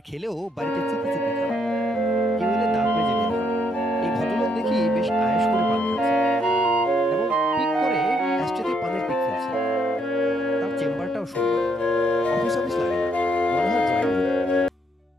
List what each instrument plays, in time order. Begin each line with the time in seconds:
0.59 bassoon A#2, viola C#4, recorder A#4 A#5
1.04 viola C#4, recorder C#5 A#5
1.49 viola A#3, recorder D#5 F5
1.70 recorder C#5
1.94 bassoon F2, viola A3, recorder C5
2.39 viola A3, recorder F5 A5
2.85 recorder C6
3.30 bassoon F#2, viola A#3, recorder A#4 A#5
3.73 viola A#3, recorder C#5 A5
4.18 recorder D#5 A#5
4.40 recorder C#5
4.63 bassoon F2, viola A3, recorder C5
5.08 viola A3, recorder F5 A5
5.53 recorder C6
5.97 bassoon A#2, viola C#4, recorder F5 A#5
6.41 viola F#4, recorder F5 A#5
6.64 viola F4
6.86 bassoon C#3, recorder C#5
7.30 bassoon D#3, viola D#4, recorder D#5 C6
7.52 recorder A#5
7.74 recorder F#5
8.19 bassoon F#3, viola C#4, recorder A#5
8.42 viola D#4
8.63 bassoon F3, viola F4, recorder A4 F5
8.87 viola D#4
9.08 viola C4, recorder C5 A5
9.30 recorder D#5
9.53 bassoon A2, recorder C#5 F5
9.76 recorder C5
9.99 bassoon A#2, viola C#4, recorder A#4 C#5
11.35 bassoon A#2, viola F4, recorder A#4
11.57 recorder C5
11.79 viola F4, recorder A#4 C#5
12.24 recorder D#5
12.45 recorder C#5
12.68 bassoon F2, viola F4, recorder A4 C5
12.91 recorder D#5
13.13 viola F4, recorder A4 F5
13.58 viola D#4
14.02 bassoon F#2, viola C#4, recorder A#4
14.25 recorder C5
14.47 viola C#4, recorder A#4 C#5